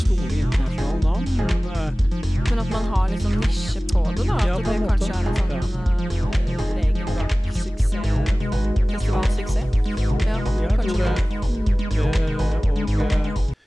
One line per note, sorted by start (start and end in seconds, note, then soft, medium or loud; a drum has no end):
0.05 0.12 F2 medium
0.05 13.54 G#3 medium
0.05 13.54 D#4 medium
0.05 7.76 F4 medium
0.05 kick loud
0.05 closed hi-hat medium
0.05 crash loud
0.18 0.27 F3 loud
0.18 closed hi-hat soft
0.29 0.49 F1 loud
0.29 0.44 F2 medium
0.29 cross-stick medium
0.29 open hi-hat loud
0.42 0.55 C3 medium
0.42 closed hi-hat soft
0.42 mid tom medium
0.53 0.61 F3 loud
0.53 kick loud
0.53 clap loud
0.53 closed hi-hat medium
0.66 0.79 F3 medium
0.66 closed hi-hat soft
0.66 mid tom medium
0.78 0.97 F1 loud
0.78 0.82 D#2 loud
0.78 0.94 F3 medium
0.78 0.94 C4 medium
0.78 0.94 D#4 medium
0.78 0.94 G#4 medium
0.78 open hi-hat loud
0.90 cross-stick soft
0.90 closed hi-hat soft
1.02 1.09 F2 medium
1.02 kick loud
1.02 closed hi-hat medium
1.15 1.24 F3 loud
1.15 closed hi-hat soft
1.26 1.46 F1 medium
1.26 1.40 F2 medium
1.26 open hi-hat loud
1.39 1.52 C3 medium
1.39 1.54 F3 medium
1.39 1.54 C4 medium
1.39 1.54 D#4 medium
1.39 1.54 G#4 loud
1.39 closed hi-hat soft
1.50 1.57 F3 loud
1.50 kick loud
1.50 cross-stick medium
1.50 clap loud
1.50 closed hi-hat medium
1.63 1.76 F3 medium
1.63 closed hi-hat soft
1.75 1.94 F1 medium
1.75 1.79 D#2 loud
1.75 kick medium
1.75 open hi-hat loud
1.87 closed hi-hat soft
1.87 mid tom medium
1.99 2.06 F2 medium
1.99 kick loud
1.99 closed hi-hat medium
2.11 2.21 F3 loud
2.11 closed hi-hat soft
2.23 2.43 F1 loud
2.23 2.37 F2 medium
2.23 cross-stick medium
2.23 open hi-hat loud
2.36 2.49 C3 medium
2.36 closed hi-hat soft
2.36 mid tom medium
2.47 2.54 F3 loud
2.47 kick loud
2.47 clap loud
2.47 closed hi-hat medium
2.60 2.73 F3 medium
2.60 open hi-hat medium
2.60 mid tom medium
2.71 2.91 F1 loud
2.71 2.76 D#2 loud
2.71 2.87 F3 medium
2.71 2.87 C4 medium
2.71 2.87 D#4 medium
2.71 2.87 G#4 medium
2.71 open hi-hat loud
2.84 cross-stick soft
2.84 closed hi-hat soft
2.96 3.03 F2 medium
2.96 kick loud
2.96 closed hi-hat medium
3.08 3.18 F3 loud
3.08 closed hi-hat soft
3.20 3.39 F1 medium
3.20 3.34 F2 medium
3.20 open hi-hat loud
3.32 3.46 C3 medium
3.32 clap soft
3.32 closed hi-hat soft
3.43 3.51 F3 loud
3.43 kick loud
3.43 cross-stick medium
3.43 clap loud
3.43 closed hi-hat medium
3.56 3.70 F3 medium
3.56 closed hi-hat soft
3.68 3.88 F1 medium
3.68 3.72 D#2 loud
3.68 kick medium
3.68 open hi-hat loud
3.81 closed hi-hat soft
3.92 3.99 F2 medium
3.92 kick loud
3.92 closed hi-hat medium
4.05 4.15 F3 loud
4.05 closed hi-hat soft
4.17 4.36 F1 loud
4.17 4.31 F2 medium
4.17 cross-stick medium
4.17 open hi-hat loud
4.29 4.42 C3 medium
4.29 closed hi-hat soft
4.29 mid tom loud
4.40 4.48 F3 loud
4.40 kick loud
4.40 clap loud
4.40 closed hi-hat medium
4.53 4.67 F3 medium
4.53 closed hi-hat soft
4.53 mid tom loud
4.65 4.84 F1 loud
4.65 4.69 D#2 loud
4.65 4.81 F3 medium
4.65 4.81 C4 medium
4.65 4.81 D#4 medium
4.65 4.81 G#4 medium
4.65 open hi-hat loud
4.77 cross-stick soft
4.77 closed hi-hat soft
4.89 4.96 F2 medium
4.89 kick loud
4.89 closed hi-hat medium
5.02 5.11 F3 loud
5.02 closed hi-hat soft
5.13 5.33 F1 loud
5.13 5.27 F2 medium
5.13 open hi-hat loud
5.26 5.39 C3 medium
5.26 5.41 F3 medium
5.26 5.41 C4 medium
5.26 5.41 D#4 medium
5.26 5.41 G#4 loud
5.26 closed hi-hat soft
5.37 5.44 F3 loud
5.37 kick loud
5.37 cross-stick medium
5.37 clap loud
5.37 closed hi-hat medium
5.50 5.63 F3 medium
5.50 closed hi-hat soft
5.62 5.81 F1 medium
5.62 5.66 D#2 loud
5.62 kick medium
5.62 open hi-hat loud
5.74 closed hi-hat soft
5.74 mid tom medium
5.86 5.93 F2 medium
5.86 kick loud
5.86 closed hi-hat medium
5.98 6.08 F3 loud
5.98 closed hi-hat soft
6.10 6.30 F1 loud
6.10 6.24 F2 medium
6.10 cross-stick medium
6.10 open hi-hat loud
6.23 6.36 C3 medium
6.23 closed hi-hat soft
6.23 mid tom loud
6.34 6.41 F3 loud
6.34 kick loud
6.34 clap loud
6.34 closed hi-hat medium
6.47 6.60 F3 medium
6.47 open hi-hat medium
6.47 mid tom loud
6.59 6.78 F1 loud
6.59 6.63 D#2 loud
6.59 6.75 F3 medium
6.59 6.75 C4 medium
6.59 6.75 D#4 medium
6.59 6.75 G#4 medium
6.59 open hi-hat loud
6.71 cross-stick soft
6.71 closed hi-hat soft
6.83 6.90 F2 medium
6.83 kick loud
6.83 closed hi-hat medium
6.95 7.09 F3 loud
6.95 closed hi-hat soft
7.07 7.26 F1 loud
7.07 7.14 F2 medium
7.07 7.17 F3 medium
7.07 7.17 C4 medium
7.07 7.17 D#4 medium
7.07 7.17 G#4 medium
7.07 open hi-hat loud
7.19 7.26 F2 medium
7.19 7.29 F3 medium
7.19 7.29 C4 medium
7.19 7.29 D#4 medium
7.19 7.29 G#4 medium
7.19 clap soft
7.19 closed hi-hat soft
7.30 kick loud
7.30 cross-stick medium
7.30 clap loud
7.30 closed hi-hat medium
7.44 7.50 F2 loud
7.44 closed hi-hat soft
7.55 7.75 F1 loud
7.55 7.62 F3 loud
7.55 kick medium
7.55 open hi-hat loud
7.68 closed hi-hat soft
7.79 7.86 G#2 medium
7.79 11.63 F#4 medium
7.79 13.54 B4 medium
7.79 kick loud
7.79 closed hi-hat medium
7.92 8.02 G#3 loud
7.92 closed hi-hat soft
8.04 8.23 G#1 loud
8.04 8.18 G#2 medium
8.04 cross-stick medium
8.04 open hi-hat loud
8.16 8.29 D#3 medium
8.16 closed hi-hat soft
8.16 mid tom loud
8.27 8.35 G#3 loud
8.27 kick loud
8.27 clap loud
8.27 closed hi-hat medium
8.40 8.54 G#3 medium
8.40 closed hi-hat soft
8.40 mid tom loud
8.52 8.72 G#1 loud
8.52 8.56 F#2 loud
8.52 8.68 G#3 medium
8.52 8.68 D#4 medium
8.52 8.68 F#4 medium
8.52 8.68 B4 medium
8.52 open hi-hat loud
8.65 cross-stick soft
8.65 closed hi-hat soft
8.76 8.83 G#2 medium
8.76 kick loud
8.76 closed hi-hat medium
8.89 8.98 G#3 loud
8.89 closed hi-hat soft
9.00 9.20 G#1 medium
9.00 9.15 G#2 medium
9.00 open hi-hat loud
9.13 9.26 D#3 medium
9.13 9.28 G#3 medium
9.13 9.28 D#4 medium
9.13 9.28 F#4 medium
9.13 9.28 B4 loud
9.13 closed hi-hat soft
9.24 9.32 G#3 loud
9.24 kick loud
9.24 cross-stick medium
9.24 clap loud
9.24 closed hi-hat medium
9.37 9.50 G#3 medium
9.37 closed hi-hat soft
9.49 9.68 G#1 medium
9.49 9.53 F#2 loud
9.49 kick medium
9.49 open hi-hat loud
9.61 closed hi-hat soft
9.61 mid tom medium
9.73 9.80 G#2 medium
9.73 kick loud
9.73 closed hi-hat medium
9.86 9.95 G#3 loud
9.86 closed hi-hat soft
9.97 10.17 G#1 loud
9.97 10.11 G#2 medium
9.97 cross-stick medium
9.97 open hi-hat loud
10.10 10.23 D#3 medium
10.10 closed hi-hat soft
10.10 mid tom loud
10.21 10.28 G#3 loud
10.21 kick loud
10.21 clap loud
10.21 closed hi-hat medium
10.34 10.47 G#3 medium
10.34 open hi-hat medium
10.34 mid tom medium
10.45 10.65 G#1 loud
10.45 10.50 F#2 loud
10.45 10.62 G#3 medium
10.45 10.62 D#4 medium
10.45 10.62 F#4 medium
10.45 10.62 B4 medium
10.45 open hi-hat loud
10.58 cross-stick soft
10.58 closed hi-hat soft
10.70 10.77 G#2 medium
10.70 kick loud
10.70 closed hi-hat medium
10.82 10.92 G#3 loud
10.82 closed hi-hat soft
10.94 11.13 G#1 loud
10.94 11.08 G#2 medium
10.94 open hi-hat loud
11.06 11.20 D#3 medium
11.06 11.22 G#3 medium
11.06 11.22 D#4 medium
11.06 11.22 F#4 medium
11.06 11.22 B4 loud
11.06 clap soft
11.06 closed hi-hat soft
11.17 11.25 G#3 loud
11.17 kick loud
11.17 cross-stick medium
11.17 clap loud
11.17 closed hi-hat medium
11.31 11.44 G#3 medium
11.31 closed hi-hat soft
11.42 11.62 G#1 medium
11.42 11.47 F#2 loud
11.42 kick medium
11.42 open hi-hat loud
11.55 closed hi-hat soft
11.66 11.73 G#2 medium
11.66 13.54 G#4 medium
11.66 kick loud
11.66 closed hi-hat medium
11.79 11.89 G#3 loud
11.79 closed hi-hat soft
11.91 12.10 G#1 loud
11.91 12.05 G#2 medium
11.91 cross-stick medium
11.91 open hi-hat loud
12.03 12.16 D#3 medium
12.03 closed hi-hat soft
12.03 mid tom medium
12.14 12.22 G#3 loud
12.14 kick loud
12.14 clap loud
12.14 closed hi-hat medium
12.27 12.41 G#3 medium
12.27 closed hi-hat soft
12.27 mid tom medium
12.39 12.59 G#1 loud
12.39 12.43 F#2 loud
12.39 12.55 G#3 medium
12.39 12.55 D#4 medium
12.39 12.55 F#4 medium
12.39 12.55 B4 medium
12.39 open hi-hat loud
12.52 cross-stick soft
12.52 closed hi-hat soft
12.63 12.70 G#2 medium
12.63 kick loud
12.63 closed hi-hat medium
12.76 12.86 G#3 loud
12.76 closed hi-hat soft
12.87 13.07 G#1 medium
12.87 13.02 G#2 medium
12.87 open hi-hat loud
13.00 13.13 D#3 medium
13.00 13.15 G#3 medium
13.00 13.15 D#4 medium
13.00 13.15 F#4 medium
13.00 13.15 B4 loud
13.00 closed hi-hat soft
13.11 13.19 G#3 loud
13.11 kick loud
13.11 cross-stick medium
13.11 clap loud
13.11 closed hi-hat medium
13.24 13.37 G#3 medium
13.24 closed hi-hat soft
13.36 13.54 G#1 medium
13.36 13.40 F#2 loud
13.36 kick medium
13.36 open hi-hat loud
13.48 closed hi-hat soft
13.48 mid tom medium